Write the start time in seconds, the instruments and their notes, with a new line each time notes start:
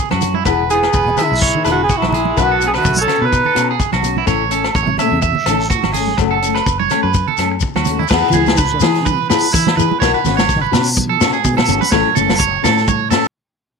0.11 fingered electric bass F#2, clean electric guitar F#4, cross-stick, high conga, low agogo
0.21 steel-string acoustic guitar C#4 F#4, closed hi-hat, low conga, shekere
0.34 clean electric guitar E4, high conga
0.45 fingered electric bass E1, steel-string acoustic guitar E3 B3 E4 G#4, clean electric guitar B4, kick, cross-stick, low agogo, shekere
0.69 steel-string acoustic guitar B3 E4 G#4, trumpet B3, clean electric guitar G#4, alto saxophone G#4, closed hi-hat, shekere
0.83 cross-stick, low agogo
0.93 fingered electric bass E1, clean electric guitar B4, kick, shekere
1.16 steel-string acoustic guitar B3 G#4, clean electric guitar E5, muted steel-string acoustic guitar stroke, cross-stick, closed hi-hat, low conga, low agogo, shekere
1.23 trumpet G#3, alto saxophone E4
1.31 fingered electric bass B1
1.41 clean electric guitar C#5, kick, shekere
1.55 low conga
1.64 fingered electric bass E1, steel-string acoustic guitar B3 E4 G#4, clean electric guitar B4, cross-stick, closed hi-hat, low agogo, shekere
1.70 trumpet A3, alto saxophone F#4
1.83 trumpet B3, alto saxophone G#4
1.89 trumpet G#3, clean electric guitar F#4, kick, shekere
1.97 alto saxophone E4
2.02 fingered electric bass A#1, cross-stick, high conga, low agogo
2.08 trumpet G#3, alto saxophone E4
2.12 steel-string acoustic guitar E4 G#4, clean electric guitar G#4, closed hi-hat, low conga
2.17 steel-string acoustic guitar B3
2.25 high conga
2.36 fingered electric bass B1, steel-string acoustic guitar D#3 B3 C#4 F#4, clean electric guitar B4, kick, cross-stick, low agogo, shekere
2.43 trumpet B3, alto saxophone F#4
2.51 clean electric guitar A4
2.59 steel-string acoustic guitar C#4 F#4, closed hi-hat, shekere
2.64 steel-string acoustic guitar B3, trumpet B3, alto saxophone G#4
2.74 alto saxophone F#4, clean electric guitar B4, cross-stick, low agogo
2.80 trumpet A3
2.85 fingered electric bass B1, kick, shekere
2.97 clean electric guitar C#5, high conga
3.01 trumpet C#4, alto saxophone A4
3.07 steel-string acoustic guitar B3 C#4 F#4, cross-stick, closed hi-hat, low conga, low agogo
3.21 fingered electric bass B2, clean electric guitar B4, alto saxophone B4
3.26 trumpet D#4
3.33 kick, shekere
3.45 clean electric guitar A4, low conga
3.55 fingered electric bass B2, steel-string acoustic guitar B3 C#4 F#4, cross-stick, closed hi-hat, low agogo, shekere
3.71 clean electric guitar G#4
3.80 kick, shekere
3.92 fingered electric bass B1, clean electric guitar F#4, cross-stick, high conga, low agogo
4.02 steel-string acoustic guitar B3 C#4, muted steel-string acoustic guitar stroke, closed hi-hat, low conga, shekere
4.17 clean electric guitar E4, high conga
4.26 fingered electric bass A1, steel-string acoustic guitar E3 A3 C#4, clean electric guitar C#5, kick, cross-stick, low agogo, shekere
4.51 steel-string acoustic guitar A3 C#4, clean electric guitar A4, closed hi-hat, shekere
4.64 cross-stick, low agogo
4.75 fingered electric bass A1, clean electric guitar C#5, kick, shekere
4.87 high conga
4.98 steel-string acoustic guitar C#4, clean electric guitar E5, cross-stick, closed hi-hat, low conga, low agogo, shekere
5.02 steel-string acoustic guitar A3
5.11 fingered electric bass E2
5.22 clean electric guitar E5, kick, shekere
5.35 low conga
5.46 fingered electric bass A1, steel-string acoustic guitar A3 C#4, clean electric guitar A4, cross-stick, closed hi-hat, low agogo, shekere
5.70 clean electric guitar F#4, kick, shekere
5.83 fingered electric bass G#1, cross-stick, high conga, low agogo
5.93 steel-string acoustic guitar C#4, clean electric guitar G#4, closed hi-hat, low conga, shekere
5.99 steel-string acoustic guitar A3
6.07 high conga
6.17 fingered electric bass F#1, steel-string acoustic guitar F#3 A3, muted clean electric guitar stroke, kick, cross-stick, low agogo, shekere
6.22 steel-string acoustic guitar C#4
6.31 clean electric guitar A4
6.42 steel-string acoustic guitar A3 C#4, closed hi-hat, shekere
6.55 clean electric guitar B4, cross-stick, low agogo
6.66 fingered electric bass F#1, kick, shekere
6.79 clean electric guitar C#5, high conga
6.90 steel-string acoustic guitar A3 C#4, cross-stick, closed hi-hat, low conga, low agogo, shekere
7.03 fingered electric bass F#2, clean electric guitar B4
7.14 kick, shekere
7.27 clean electric guitar A4, low conga
7.37 fingered electric bass F#2, steel-string acoustic guitar C#4, cross-stick, closed hi-hat, low agogo, shekere
7.43 steel-string acoustic guitar A3
7.51 muted clean electric guitar stroke
7.60 kick, shekere
7.76 fingered electric bass D#2, clean electric guitar F#4, cross-stick, high conga, low agogo
7.85 steel-string acoustic guitar C#4, closed hi-hat, high conga, low conga, shekere
7.91 steel-string acoustic guitar A3
7.99 clean electric guitar E4, high conga
8.08 fingered electric bass E2, steel-string acoustic guitar E3 B3, clean electric guitar B4, kick, snare, crash, low agogo, shekere
8.13 steel-string acoustic guitar E4 G#4
8.32 fingered electric bass C#2, clean electric guitar G#4, steel-string acoustic guitar G#4, low conga, shekere
8.37 steel-string acoustic guitar B3 E4
8.46 snare, high conga, low agogo, shekere
8.57 clean electric guitar B4, kick, snare, shekere
8.80 fingered electric bass E3, clean electric guitar G#4, steel-string acoustic guitar G#4, snare, low conga, low agogo, shekere
8.84 steel-string acoustic guitar B3 E4
8.95 snare, shekere
9.05 clean electric guitar B4, kick, high conga, shekere
9.30 steel-string acoustic guitar B3 E4 G#4, clean electric guitar B4, snare, low agogo, shekere
9.44 shekere
9.53 fingered electric bass E3, clean electric guitar E4, kick, low conga, shekere
9.67 snare, high conga, low agogo
9.77 fingered electric bass E3, steel-string acoustic guitar B3 E4 G#4, clean electric guitar B4, low conga, shekere
9.91 high conga
10.00 fingered electric bass B1, steel-string acoustic guitar D#3 B3, clean electric guitar C#5, muted steel-string acoustic guitar stroke, kick, snare, low agogo, shekere
10.04 steel-string acoustic guitar F#4
10.14 clean electric guitar B4
10.24 fingered electric bass G#1, steel-string acoustic guitar B3 C#4 F#4, snare, low conga, shekere
10.37 clean electric guitar C#5, snare, high conga, low agogo, shekere
10.49 kick, snare, shekere
10.62 clean electric guitar B4
10.72 fingered electric bass B2, steel-string acoustic guitar C#4 F#4, muted steel-string acoustic guitar stroke, snare, low conga, low agogo, shekere
10.86 shekere
10.96 kick, high conga, shekere
11.09 clean electric guitar A4
11.21 steel-string acoustic guitar B3 C#4 F#4, snare, low agogo, shekere
11.33 clean electric guitar G#4, shekere
11.44 fingered electric bass B2, kick, low conga, shekere
11.57 clean electric guitar A4, snare, high conga, low agogo
11.68 fingered electric bass G#1, steel-string acoustic guitar B3 C#4 F#4, low conga, shekere
11.81 clean electric guitar B4, high conga, shekere
11.92 fingered electric bass A1, steel-string acoustic guitar E3 A3 C#4, clean electric guitar C#5, kick, snare, low agogo, shekere
12.15 fingered electric bass F#1, steel-string acoustic guitar C#4, clean electric guitar A4, low conga, shekere
12.19 steel-string acoustic guitar A3
12.29 snare, high conga, low agogo, shekere
12.39 clean electric guitar C#5, kick, shekere
12.63 fingered electric bass A2, steel-string acoustic guitar A3 C#4, clean electric guitar A4, snare, low conga, low agogo, shekere
12.78 snare, shekere
12.88 clean electric guitar C#5, kick, high conga, shekere
13.10 steel-string acoustic guitar A3 C#4, clean electric guitar A4, snare, low agogo, shekere